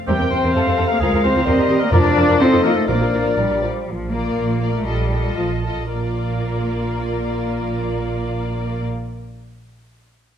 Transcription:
0.07 double bass section E2, bassoon C3, cello section G3, viola section C4, french horn section C4 A#4, oboe G4, violin section A#4 G5, clarinet A#4, flute section G5
0.19 double bass section E2, viola section C4, violin section A#4
0.30 double bass section E2, viola section C4, cello section C4, violin section A#4, oboe C5
0.43 double bass section E2, viola section C4, violin section A#4
0.54 double bass section F2, bassoon C3, viola section C4, french horn section A4, violin section A4 F5, clarinet A4, flute section F5
0.66 double bass section F2, viola section C4, violin section A4
0.77 double bass section F2, viola section C4, violin section A4
0.89 cello section A#3, oboe A#4
1.00 double bass section D2, bassoon F3, cello section G#3, french horn section F4 A#4, viola section F4, oboe G#4, clarinet A#4, violin section A#4, flute section F5
1.13 double bass section D2, viola section F4, violin section A#4
1.24 double bass section D2, cello section C4, viola section F4, violin section A#4, oboe C5
1.35 double bass section D2, viola section F4, violin section A#4
1.46 double bass section D#2, bassoon G3, viola section G4, french horn section G4, violin section A#4 D#5, clarinet A#4, flute section D#5
1.57 double bass section D#2, viola section G4, violin section A#4
1.68 double bass section D#2, viola section G4, violin section A#4
1.80 cello section A#3, oboe A#4
1.91 timpani F2, double bass section F2, bassoon F3, cello section D4, french horn section F4, viola section F4, violin section A#4 D5, clarinet A#4, oboe D5, flute section D5
2.04 double bass section F2, viola section F4, violin section A#4
2.16 double bass section F2, viola section F4, violin section A#4
2.27 double bass section F2, viola section F4, violin section A#4
2.39 double bass section F2, bassoon F3, cello section C4, french horn section D#4 A4, viola section F4, clarinet A4, violin section A4 D#5, oboe C5, flute section D#5
2.51 double bass section F2, viola section F4, violin section A4
2.63 double bass section F2, cello section A#3, viola section F4, violin section A4, oboe A#4
2.75 cello section A3, oboe A4
2.87 double bass section A#1, timpani A#2, bassoon F3, cello section A#3, french horn section D4 A#4, viola section F4, oboe A#4, clarinet A#4, violin section A#4 D5, flute section D5
3.00 double bass section A#1, viola section F4, violin section A#4
3.13 double bass section A#1, viola section F4, violin section A#4
3.25 double bass section A#1, viola section F4, violin section A#4
3.37 double bass section A#1, bassoon G3, cello section G3, viola section F4, violin section A#4
3.50 double bass section A#1, viola section F4, violin section A#4
3.62 double bass section A#1, bassoon F3, viola section F4, violin section A#4
3.87 double bass section A#1, cello section F3
4.11 cello section A#3, viola section F4, violin section A#4 D5
4.36 double bass section A#1
4.60 viola section F4, violin section A#4 D5
4.74 cello section A3
4.85 double bass section A#1, cello section G3, viola section F4, violin section A4 D#5
5.10 viola section F4, violin section A4 D#5
5.36 double bass section A#1, cello section F3
5.64 viola section F4, violin section A4 D#5
5.92 double bass section A#1, cello section A#3, viola section F4, violin section A#4 D5

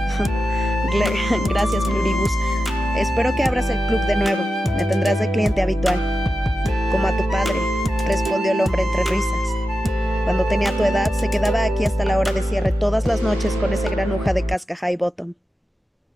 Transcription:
Already playing: 808-style bass G1, nylon-string guitar G2 E3 B3 D4, synth keys F#3 G3 E4 B4 E5, flute G5
0.24 808-style bass A1, nylon-string guitar A2, synth keys A3 E4 G4 B4, flute A5, kick, closed hi-hat
0.34 synth keys C5
0.88 flute C6
1.04 nylon-string guitar G3, synth keys A3 E4 G4 C5, clap, closed hi-hat
1.44 808-style bass A1, synth keys A3 E4 G4 D5, flute D6, kick, closed hi-hat
1.59 closed hi-hat
1.72 closed hi-hat
1.85 nylon-string guitar G3 C4 E4, flute C6, closed hi-hat
2.25 808-style bass A1, kick, closed hi-hat
2.66 nylon-string guitar C4, flute A5, clap, closed hi-hat
3.06 808-style bass C2
3.44 808-style bass G1, synth keys G3 E4 B4 D5, nylon-string guitar G3, flute G5, kick, closed hi-hat
3.86 808-style bass A1
4.06 808-style bass G1
4.24 synth keys G3 E4 B4 D5, nylon-string guitar D4, clap, closed hi-hat
4.64 808-style bass G2, synth keys G3 E4 B4 E5, kick, closed hi-hat
4.79 closed hi-hat
4.92 closed hi-hat
5.06 nylon-string guitar D4 E4 B4, closed hi-hat
5.46 808-style bass G1, kick, closed hi-hat
5.86 nylon-string guitar E4, flute G5, clap, closed hi-hat
6.26 808-style bass G1, kick
6.46 808-style bass G1, kick
6.64 808-style bass A1, synth keys A3 E4 G4 C5, nylon-string guitar A3, kick, closed hi-hat
6.68 flute A5
7.28 flute C6
7.44 synth keys A3 E4 G4 C5, nylon-string guitar E4, clap, closed hi-hat
7.84 808-style bass A1, synth keys A3 E4 G4 C5, flute A5, kick, closed hi-hat
7.99 closed hi-hat
8.12 closed hi-hat
8.25 nylon-string guitar E4 G4 C5, closed hi-hat
8.66 808-style bass A1, flute C6, kick, closed hi-hat
9.05 nylon-string guitar G4, clap, closed hi-hat
9.48 flute B5
9.67 flute A5
9.84 808-style bass A1, synth keys A3 G4 B4 C5, nylon-string guitar A3, kick, closed hi-hat
10.64 synth keys A3 G4 B4 D5, nylon-string guitar C4, clap, closed hi-hat
11.04 808-style bass A1, synth keys A3 G4 B4 D5, kick, closed hi-hat
11.19 closed hi-hat
11.32 closed hi-hat
11.45 nylon-string guitar C4 G4 B4, closed hi-hat
11.86 808-style bass A1, kick, closed hi-hat
12.06 cross-stick
12.25 nylon-string guitar G4, clap, closed hi-hat
12.66 808-style bass A1, kick
13.04 808-style bass A1, synth keys A3 E4 G4 C5, nylon-string guitar A3, kick, downlifter
13.46 nylon-string guitar E4 G4 C5
13.86 nylon-string guitar E4, cross-stick
14.26 808-style bass A1, kick

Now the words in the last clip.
Gracias, Pluribus. Espero que abras el club de nuevo. Me tendrás de cliente habitual. Como a tu padre, respondió el hombre entre risas. Cuando tenía tu edad, se quedaba aquí hasta la hora de cierre todas las noches con ese granuja de casca high bottom.